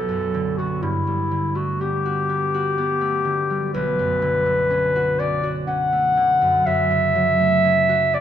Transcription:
0.00 0.87 B1 soft
0.00 0.58 B3 soft
0.00 0.59 A4 medium
0.09 0.86 F#2 soft
0.34 0.86 D3 soft
0.58 1.80 B3 soft
0.58 0.84 F#4 medium
0.82 3.77 G2 soft
0.82 1.57 E4 medium
1.07 3.49 G3 soft
1.31 3.23 D3 soft
1.55 3.00 A3 soft
1.55 1.83 F#4 medium
1.81 2.28 B3 soft
1.81 3.73 G4 medium
2.06 2.53 F#4 soft
2.29 2.77 B3 soft
2.54 4.95 F#4 soft
2.78 6.68 B3 soft
3.01 4.45 A3 soft
3.25 3.77 D3 soft
3.50 3.78 G3 soft
3.73 6.70 B1 medium
3.73 5.21 B4 medium
3.99 6.40 F#2 soft
4.22 6.16 D3 soft
4.46 5.91 A3 soft
4.70 5.18 C#4 soft
4.96 5.42 F#4 soft
5.19 5.66 C#4 soft
5.19 5.51 D5 medium
5.43 7.88 F#4 medium
5.67 7.63 C#4 soft
5.67 6.68 F#5 medium
5.92 7.39 A3 soft
6.17 6.70 D3 soft
6.42 6.65 F#2 soft
6.66 8.21 F#2 soft
6.66 8.16 E5 medium
6.91 8.21 C#3 soft
7.15 8.21 F#3 soft
7.40 8.21 A3 soft
7.65 8.12 C#4 soft
7.89 8.21 F#4 soft
8.13 8.21 C#4 soft
8.13 8.21 D5 medium

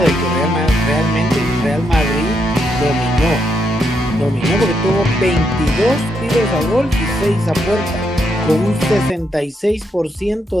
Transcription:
0.04 0.64 F2 medium
0.04 0.66 F3 loud
0.04 snare loud
0.04 open hi-hat medium
0.67 1.27 A1 medium
0.67 1.29 A2 loud
0.67 kick loud
0.67 open hi-hat medium
1.30 1.59 B1 loud
1.30 1.60 B2 loud
1.30 snare loud
1.30 open hi-hat medium
1.62 1.91 A1 medium
1.62 1.86 A2 medium
1.93 2.51 A1 loud
1.93 2.57 A2 loud
1.93 kick loud
1.93 open hi-hat medium
2.56 3.14 B1 medium
2.56 3.17 B2 loud
2.56 snare loud
2.56 open hi-hat medium
3.18 3.76 A1 loud
3.18 3.79 A2 loud
3.18 kick loud
3.18 open hi-hat medium
3.80 4.10 B1 loud
3.80 4.10 B2 medium
3.80 snare loud
3.80 open hi-hat medium
4.10 4.41 A1 medium
4.10 4.35 A2 medium
4.42 5.01 A1 medium
4.42 5.04 A2 loud
4.42 snare medium
4.60 snare medium
4.89 high tom medium
5.05 5.63 B1 medium
5.05 5.67 B2 loud
5.05 mid tom medium
5.37 floor tom medium
5.52 floor tom medium
5.67 5.97 A1 medium
5.67 6.14 A2 medium
5.67 5.98 A2 medium
5.67 6.15 E3 medium
5.67 6.15 A3 medium
5.67 6.15 C4 medium
5.67 6.14 E4 medium
5.67 6.14 C5 medium
5.67 kick loud
5.67 crash medium
5.99 6.28 A1 medium
5.99 6.24 A2 medium
5.99 closed hi-hat medium
6.15 6.28 A3 soft
6.15 6.29 C4 soft
6.15 6.28 E4 medium
6.15 6.29 C5 soft
6.29 6.59 C2 medium
6.29 6.61 A2 medium
6.29 6.60 C3 medium
6.29 6.61 E3 medium
6.29 6.60 A3 medium
6.29 6.61 C4 medium
6.29 6.61 E4 medium
6.29 6.61 C5 medium
6.29 snare medium
6.29 closed hi-hat medium
6.61 6.91 A1 medium
6.61 6.87 A2 medium
6.61 7.08 A3 medium
6.61 7.08 C4 medium
6.61 7.08 E4 medium
6.61 7.08 C5 medium
6.61 closed hi-hat medium
6.92 7.22 A1 medium
6.92 7.23 A2 loud
6.92 kick loud
6.92 closed hi-hat medium
7.09 7.55 A3 soft
7.09 7.55 C4 soft
7.09 7.55 E4 soft
7.09 7.55 C5 soft
7.24 7.53 A1 medium
7.24 7.50 A2 medium
7.24 closed hi-hat soft
7.55 8.14 F2 medium
7.55 7.86 A2 medium
7.55 8.17 F3 medium
7.55 7.84 A3 medium
7.55 7.85 C4 medium
7.55 7.85 E4 medium
7.55 7.86 C5 medium
7.55 snare loud
7.55 closed hi-hat loud
7.85 8.02 A3 medium
7.85 8.02 C4 medium
7.85 8.01 E4 medium
7.85 8.01 C5 medium
7.85 closed hi-hat medium
8.02 8.17 A3 soft
8.02 8.18 C4 soft
8.02 8.18 E4 soft
8.02 8.18 C5 medium
8.17 8.47 A1 medium
8.17 8.65 A2 medium
8.17 8.48 A2 medium
8.17 8.65 E3 medium
8.17 8.65 A3 medium
8.17 8.65 C4 medium
8.17 8.65 E4 medium
8.17 8.64 C5 medium
8.17 kick loud
8.17 closed hi-hat medium
8.50 8.79 A1 medium
8.50 8.74 A2 medium
8.50 closed hi-hat medium
8.65 8.80 A3 soft
8.65 8.80 C4 soft
8.65 8.80 E4 soft
8.65 8.81 C5 soft
8.80 9.10 C2 medium
8.80 9.10 A2 medium
8.80 9.10 C3 medium
8.80 9.10 E3 medium
8.80 9.10 A3 medium
8.80 9.10 C4 medium
8.80 9.10 E4 medium
8.80 9.10 C5 medium
8.80 snare loud
8.80 closed hi-hat medium

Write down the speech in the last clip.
de que realmente el Real Madrid dominó dominó porque tuvo 22 tiros a gol y 6 a puerta, con un 66%